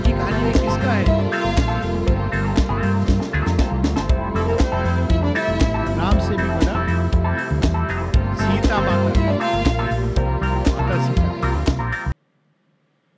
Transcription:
Already playing: C3 G3 A3 F4
0.04 G1 A#3 C4 F4 A4, kick, closed hi-hat
0.30 G1 A3 A#3 C4 F4 A4, open hi-hat
0.43 A#3 C4 F4 A4 A#4
0.54 C4 C5, muted clean electric guitar stroke, kick, snare, clap, closed hi-hat
0.67 G1 A#3 C4 F4 A4
0.80 G2 A#3 C4 F4 A4, open hi-hat
0.95 muted clean electric guitar stroke
1.06 G2 E4 E5, muted clean electric guitar stroke, kick, closed hi-hat
1.19 D4 D5, muted clean electric guitar stroke
1.32 A#3 C4 F4 A4 F5, open hi-hat
1.44 G1, muted clean electric guitar stroke
1.57 A#1, muted clean electric guitar stroke, kick, snare, clap, closed hi-hat
1.68 A#3 C4 F4 A4
1.82 F1, muted clean electric guitar stroke, open hi-hat
1.95 muted clean electric guitar stroke
2.07 G1 A#3 C4 F4 A4, kick, closed hi-hat
2.32 G1 A#3 C4 F4 A4, open hi-hat
2.43 A#3 C4 F4 A4
2.57 muted clean electric guitar stroke, kick, snare, clap, closed hi-hat
2.69 G1 A#3 C4 F4 A4
2.82 G2 A#3 C4 F4 A4, open hi-hat
2.94 muted clean electric guitar stroke
3.07 G2, muted clean electric guitar stroke, kick, snare
3.20 muted clean electric guitar stroke, snare
3.33 D2 A#3 C4 F4 A4
3.46 F2, muted clean electric guitar stroke, snare
3.59 A#3 C4 F4 A4, kick, snare
3.71 C2, muted clean electric guitar stroke
3.83 D2, muted clean electric guitar stroke, snare
3.96 G1 A#3 C4 F4 A4, snare
4.07 F1 C3 F3 G3 C4 E4 A4, kick, closed hi-hat
4.34 F1 G3 A3 C4 E4 A4, open hi-hat
4.47 G3 A#3 C4 E4 A4 A#4
4.59 C4 C5, muted clean electric guitar stroke, kick, snare, clap, closed hi-hat
4.72 F1 G3 C4 E4 A4
4.84 F2 G3 C4 E4 A4, open hi-hat
4.99 muted clean electric guitar stroke
5.09 F2 E4 E5, muted clean electric guitar stroke, kick, closed hi-hat
5.22 D4 D5, muted clean electric guitar stroke
5.35 G3 C4 E4 A4 E5, open hi-hat
5.48 F1, muted clean electric guitar stroke
5.60 A1, muted clean electric guitar stroke, kick, snare, clap, closed hi-hat
5.74 G3 C4 E4 A4
5.86 G1, muted clean electric guitar stroke, open hi-hat
6.00 muted clean electric guitar stroke
6.11 F1 G3 C4 E4 A4, kick, closed hi-hat
6.37 F1 G3 C4 E4 A4, open hi-hat
6.49 G3 C4 E4 A4
6.61 kick, snare, clap, closed hi-hat
6.74 F1 G3 C4 E4 A4
6.87 F2 G3 C4 E4 A4, open hi-hat
6.99 muted clean electric guitar stroke
7.12 F2, muted clean electric guitar stroke, kick, closed hi-hat
7.24 G3 C4 E4 A4
7.37 G3 C4 E4 A4, open hi-hat
7.49 D2, muted clean electric guitar stroke
7.62 E2, muted clean electric guitar stroke, kick, snare, clap, closed hi-hat
7.74 G3 C4 E4 A4
7.89 F1 G3 C4 E4 A4, open hi-hat
8.02 muted clean electric guitar stroke
8.14 G1 G3 A3 A#3 C4 F4 A4, kick, closed hi-hat
8.38 G1 A3 A#3 C4 F4 A4, open hi-hat
8.51 A#3 C4 F4 A4 A#4
8.64 C4 C5, muted clean electric guitar stroke, kick, snare, clap, closed hi-hat
8.77 G1 A#3 C4 F4 A4
8.89 G2 A#3 C4 F4 A4, open hi-hat
9.02 muted clean electric guitar stroke
9.15 G2 E4 E5, muted clean electric guitar stroke, kick, closed hi-hat
9.28 D4 D5, muted clean electric guitar stroke
9.40 A#3 C4 F4 A4 F5, open hi-hat
9.53 G1, muted clean electric guitar stroke
9.65 A#1, muted clean electric guitar stroke, kick, snare, clap, closed hi-hat
9.79 A#3 C4 F4 A4
9.91 A#1, muted clean electric guitar stroke, open hi-hat
10.03 muted clean electric guitar stroke
10.16 C2 C3 F3 G3 C4 F4 A#4, kick, closed hi-hat
10.41 C2 G3 C4 F4 A#4, open hi-hat
10.55 G3 C4 F4 A#4
10.66 muted clean electric guitar stroke, kick, snare, clap, closed hi-hat
10.79 C2 G3 C4 F4 A#4
10.92 C3 G3 C4 F4 A#4, open hi-hat
11.06 muted clean electric guitar stroke
11.17 F2, muted clean electric guitar stroke, kick, closed hi-hat
11.30 muted clean electric guitar stroke
11.42 C2 G3 C4 F4 A#4, open hi-hat
11.54 D2, muted clean electric guitar stroke
11.66 C2, muted clean electric guitar stroke, kick, snare, clap, closed hi-hat
11.79 A#1 G3 C4 F4 A#4
11.91 G3 C4 F4 A#4, open hi-hat
12.05 C2, muted clean electric guitar stroke

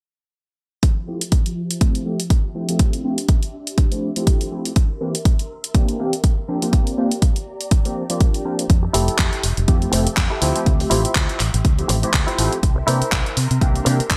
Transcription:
0.83 F3 G4 E5 A5, kick, closed hi-hat
1.07 F3 A3 C4 E4 G4
1.21 closed hi-hat
1.32 kick, closed hi-hat
1.46 closed hi-hat
1.71 closed hi-hat
1.81 F3 A3 C4 E4 G4, kick, closed hi-hat
1.95 closed hi-hat
2.05 F3 A3 C4 E4 G4
2.20 closed hi-hat
2.30 kick, closed hi-hat
2.55 F3 A3 C4 D4 E4 G4 C6
2.68 F3 A3 C4 E4 G4, closed hi-hat
2.79 kick, closed hi-hat
2.93 closed hi-hat
3.04 F3 A3 C4 E4 G4
3.18 closed hi-hat
3.29 kick, closed hi-hat
3.43 closed hi-hat
3.67 closed hi-hat
3.78 kick, closed hi-hat
3.91 F3 A3 C4 E4 G4, closed hi-hat
4.16 F3 A3 C4 E4 G4, closed hi-hat
4.27 kick, closed hi-hat
4.41 closed hi-hat
4.51 F3 A3 C4 E4 G4
4.65 closed hi-hat
4.76 A#4, kick, closed hi-hat
5.00 E3 A#3 C4 D4 G4
5.15 closed hi-hat
5.25 kick, closed hi-hat
5.39 closed hi-hat
5.64 closed hi-hat
5.74 E3 A#3 C4 D4 G4, kick, closed hi-hat
5.89 closed hi-hat
5.99 E3 A#3 C4 D4 G4
6.13 closed hi-hat
6.24 kick, closed hi-hat
6.48 F3 A#3 C4 D4 G4 D5 A#5
6.62 F3 A#3 C4 D4 G4, closed hi-hat
6.73 kick, closed hi-hat
6.87 closed hi-hat
6.97 F3 A#3 C4 D4 G4
7.12 closed hi-hat
7.22 kick, closed hi-hat
7.36 closed hi-hat
7.61 closed hi-hat
7.71 kick, closed hi-hat
7.85 F3 A#3 C4 D4 G4, closed hi-hat
8.10 F3 A#3 C4 D4 G4, closed hi-hat
8.21 kick, closed hi-hat
8.34 closed hi-hat
8.45 F3 A#3 C4 D4 G4
8.59 closed hi-hat
8.70 F2 E5 A5, kick, closed hi-hat
8.83 muted clean electric guitar stroke
8.93 F1 F3 A3 C4 E4 G4 A4, open hi-hat
9.08 muted fingered electric bass stroke, closed hi-hat
9.18 F2, kick, clap, closed hi-hat
9.33 closed hi-hat
9.43 F1, open hi-hat
9.57 F1, closed hi-hat
9.68 F2 F3 A3 C4 E4 G4, kick, closed hi-hat
9.82 closed hi-hat
9.92 F1 F3 A3 C4 E4 G4, muted clean electric guitar stroke, open hi-hat
10.06 muted clean electric guitar stroke, muted fingered electric bass stroke, closed hi-hat
10.17 F2, kick, clap, closed hi-hat
10.30 E4 G4 A4
10.41 D2 F3 A3 C4 E4 F4 G4 C5 C6, open hi-hat
10.55 F3 A3 C4 G4 E5, closed hi-hat
10.66 D2, kick, closed hi-hat
10.79 muted clean electric guitar stroke, open hi-hat
10.90 A1 F3 A3 C4 E4 F4 G4 C5, open hi-hat
11.05 muted fingered electric bass stroke, closed hi-hat
11.15 D2, kick, clap, closed hi-hat
11.29 closed hi-hat
11.40 A1, clap, open hi-hat
11.54 A1, closed hi-hat
11.65 D2, kick, closed hi-hat
11.78 F3 A3 C4 E4 G4, closed hi-hat
11.88 A1, muted clean electric guitar stroke, open hi-hat
12.02 F3 A3 C4 E4 G4, muted clean electric guitar stroke, muted fingered electric bass stroke, closed hi-hat
12.14 D2, kick, clap, closed hi-hat
12.27 E4 F4 G4 C5, closed hi-hat
12.38 A1 F3 A3 C4 E4 G4, open hi-hat
12.53 closed hi-hat
12.63 C2 A#4, kick, closed hi-hat
12.76 muted clean electric guitar stroke
12.87 C3 E3 A#3 C4 D4 E4 G4 A#4 C5, open hi-hat
13.01 muted fingered electric bass stroke, closed hi-hat
13.12 C2, kick, clap, closed hi-hat
13.26 closed hi-hat
13.37 C3, open hi-hat
13.51 C3, closed hi-hat
13.61 C2 E3 A#3 C4 D4 G4, kick, closed hi-hat
13.76 closed hi-hat
13.85 C3 E3 A#3 C4 D4 G4, muted clean electric guitar stroke, open hi-hat
13.99 muted clean electric guitar stroke, muted fingered electric bass stroke, closed hi-hat
14.10 C2, kick, clap, closed hi-hat

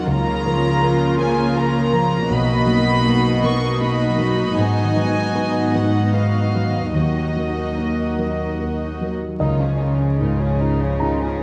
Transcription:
Already playing: A#3 C#5
0.06 C#2 C#3 A#3 F4 A#4 A#5
0.30 C#4
0.46 F3 A#4
0.55 F3
0.81 F4 A#4
1.18 F3 A#4 G#5
1.31 F4
1.55 F4 A#4 A#5
1.81 F3
1.92 F3 A#4
2.06 C#4
2.30 B1 B2 D#4 F#4 D#5 B5
2.56 B3
2.65 F#3 A#3
2.81 F#3
3.05 A#3 D#4
3.30 F#4
3.43 F#3 A#4 C#6
3.56 D#4
3.81 A#3 D#4 B5
4.08 F#3
4.18 F#3 A#3
4.33 B3
4.57 G#2 B3 G#5
4.83 D#3
4.95 F#3 B4
5.08 F#3
5.34 D#4 B4
5.60 B4
5.74 F#3 B4 F#5
5.86 D#4
6.12 D#4 B4 F5
6.39 F#3
6.55 F#3 B4
6.67 D#3
6.93 D#2 D#3 A#3 D#4 F#4 D#5
7.21 F#3
7.36 F#3 A#4
7.47 D#4
7.75 D#4 A#4
8.02 F#4
8.18 F#3 A#4
8.30 A#4
8.57 D#4 F#4 A#4
8.86 D#4
9.01 F#3 A#4
9.14 F#3
9.39 C#2 C#3 D#3 D#4 F4 D#5
9.60 F3 C#4 G#4
9.68 C#4
9.78 D#3 D#4 F4
9.95 F3 G#3 C#4
10.01 G#4
10.17 G#2 D#3 D#4 F4
10.38 F3 C#4 G#4
10.46 F4
10.57 D#3 D#4 F4
10.74 D#4
10.78 F3 C#4 G#4
11.00 D#3 G#3 D#4 F4 A#5
11.20 F3 C#4 G#4
11.29 C#4
11.39 D#3

